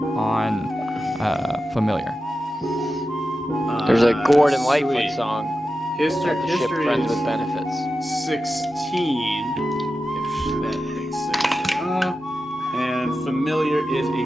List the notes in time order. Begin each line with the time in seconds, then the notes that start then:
0.00 D#3 C4 C#4 D#4 F#4 A#4 G#5
0.70 F#5
1.34 F5
1.78 G#5
2.21 A#5
2.61 D#3 C4 C#4 F4 F#4 G#4 A#5
3.08 C6
3.48 D#3 C4 C#4 D#4 F#4 A#4 G#5
4.18 F#5
4.81 F5
5.24 G#5
5.68 A#5
6.08 D#3 C#4 F4 F#4 C5 C#5
6.12 A#5
6.56 C6
6.94 D#3 C4 C#4 D#4 F#4 A#4 G#5
7.65 F#5
8.28 F5
8.72 G#5
9.15 A#5
9.56 D3 A3 C#4 E4 F#4 G#4 B5
10.01 C6
10.44 D#3 A#3 C4 D#4 E4 G#4
10.53 F4
11.13 G#5
12.21 C#6
13.05 D#3 A#3 C4 D#4 F4 A#4
13.51 C6
13.91 D#3 C4 C#4 F4 F#4 G#4
13.95 A#5
14.00 A#4